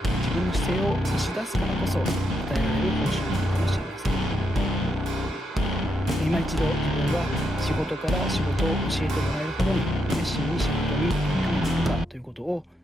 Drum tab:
CC |x-x-x-x-x-x-x-x-|x-x-x-x-x-x-x-x-|x-x-x-x-x-x-x---|
SD |--------o----o--|--------o----o--|--------o-----o-|
FT |----------------|----------------|---------------o|
BD |o-o---o---o-----|o-o---o---o-----|o-o---o---o-o---|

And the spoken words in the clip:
自分の姿勢を差し出すからこそ与えられる報酬なのかもしれません。今一度自分は仕事から仕事を教えてもらえるほどに熱心に仕事に取り組めているかということを